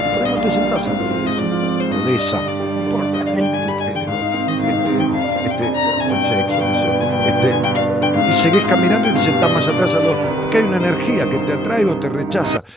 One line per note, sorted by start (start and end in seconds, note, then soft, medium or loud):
0.00 0.35 A#1 medium
0.00 0.35 D3 medium
0.00 0.19 D4 soft
0.00 0.26 F5 medium
0.12 0.32 G3 soft
0.25 0.45 A#2 soft
0.25 0.37 D#5 medium
0.36 0.86 A#1 soft
0.36 0.87 D3 soft
0.36 0.77 F5 medium
0.49 0.69 D4 soft
0.61 0.82 G3 soft
0.74 0.87 A#2 soft
0.74 0.87 G5 medium
0.86 1.36 G#2 soft
0.86 1.39 C3 soft
0.86 1.28 F5 medium
0.99 1.20 F4 soft
1.11 1.33 C4 soft
1.24 1.46 G#3 soft
1.24 1.40 D#5 medium
1.37 1.90 G#2 soft
1.37 1.91 F3 soft
1.37 1.81 D5 medium
1.51 1.73 F4 soft
1.63 1.86 C4 soft
1.77 1.91 G#3 soft
1.77 1.93 C5 medium
1.90 2.45 G2 soft
1.90 3.83 G3 soft
1.90 2.49 D#5 medium
2.05 2.27 G4 soft
2.18 2.41 D4 soft
2.32 2.54 D3 soft
2.46 2.98 G2 soft
2.46 3.13 D5 medium
2.60 2.81 G4 soft
2.72 2.94 D4 soft
2.86 3.08 D3 soft
2.99 3.52 G2 soft
3.13 3.35 G4 soft
3.13 3.19 D#5 medium
3.26 3.48 D4 soft
3.26 3.32 F5 medium
3.39 3.61 D3 soft
3.39 3.55 G5 medium
3.53 4.06 G2 soft
3.53 3.70 G#5 medium
3.68 3.90 G4 soft
3.68 3.80 B5 medium
3.80 4.02 D4 soft
3.80 3.86 G#5 medium
3.94 4.07 D3 soft
3.94 4.00 G5 medium
4.07 4.58 G#2 soft
4.07 6.13 C3 soft
4.07 4.49 F5 medium
4.21 4.42 D#4 soft
4.34 4.54 C4 soft
4.47 4.67 D#3 soft
4.47 4.60 D#5 medium
4.59 5.09 G#2 soft
4.59 4.98 F5 medium
4.72 4.93 D#4 soft
4.84 5.05 C4 soft
4.98 5.11 D#3 soft
4.98 5.04 G5 medium
5.09 5.59 F2 soft
5.09 5.52 F5 medium
5.23 5.44 D4 soft
5.36 5.56 C4 soft
5.49 5.69 C3 soft
5.49 5.61 G5 medium
5.61 6.10 F2 soft
5.61 5.67 G#5 medium
5.74 5.94 D4 soft
5.74 6.02 A#5 medium
5.86 6.06 C4 soft
5.97 6.11 C3 soft
5.97 6.11 G#5 medium
6.11 6.60 G2 soft
6.11 8.14 B2 medium
6.11 6.49 G5 medium
6.23 6.44 D4 soft
6.36 6.57 B3 soft
6.48 6.69 D3 soft
6.48 6.61 F5 medium
6.62 7.11 G2 medium
6.62 7.02 G5 medium
6.75 6.95 D4 soft
6.87 7.07 B3 soft
7.00 7.20 D3 soft
7.00 7.12 G#5 medium
7.13 7.62 G2 soft
7.13 7.50 G5 medium
7.26 7.46 D4 medium
7.38 7.58 B3 soft
7.51 7.71 D3 soft
7.51 7.56 G#5 medium
7.63 8.12 G2 medium
7.63 7.69 G5 medium
7.75 7.97 D4 medium
7.75 7.83 F5 medium
7.89 8.09 B3 soft
8.01 8.14 D3 medium
8.01 8.07 G5 medium
8.14 8.62 G#2 medium
8.14 8.61 C3 medium
8.14 8.54 F5 medium
8.27 8.47 F4 medium
8.39 8.59 C4 medium
8.51 8.72 G#3 medium
8.51 8.65 D#5 medium
8.64 9.14 G#2 medium
8.64 9.17 C3 medium
8.64 9.02 F5 medium
8.76 8.97 F4 soft
8.90 9.10 C4 medium
9.03 9.16 G#3 soft
9.03 9.09 G5 medium
9.15 9.67 G2 medium
9.15 9.68 B2 medium
9.15 9.44 F5 medium
9.28 9.50 G4 soft
9.42 9.63 D4 soft
9.42 9.71 D#5 medium
9.55 9.77 D3 soft
9.69 10.22 G2 soft
9.69 9.95 B2 medium
9.69 10.14 D5 medium
9.82 10.04 G4 soft
9.95 10.25 D3 medium
9.95 10.18 D4 soft
10.10 10.24 D3 soft
10.10 10.24 B4 medium
10.24 10.79 C2 medium
10.24 10.79 D#3 soft
10.24 10.81 B4 medium
10.38 10.60 G4 soft
10.52 10.74 D#4 soft
10.66 10.88 G2 soft
10.80 11.31 C2 soft
10.80 12.21 D#3 soft
10.80 11.89 C5 medium
10.93 11.15 G4 soft
11.07 11.29 D#4 soft
11.20 11.42 G2 soft
11.33 11.87 C2 soft
11.47 11.69 G4 soft
11.61 11.83 D#4 soft
11.75 11.97 G2 soft
11.88 12.42 C2 soft
12.03 12.25 G4 soft
12.16 12.38 D#4 soft
12.30 12.44 G2 soft
12.43 12.57 C2 medium
12.43 12.57 D#4 medium
12.43 12.57 D#5 medium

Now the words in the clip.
Y por ahí no te sentás al lado de ese o de esa. No importa el, el género, este, este, o el sexo, qué sé yo. Este, y seguís caminando y te sentás más atrás al lado, porque hay una energía que te atrae o te rechaza.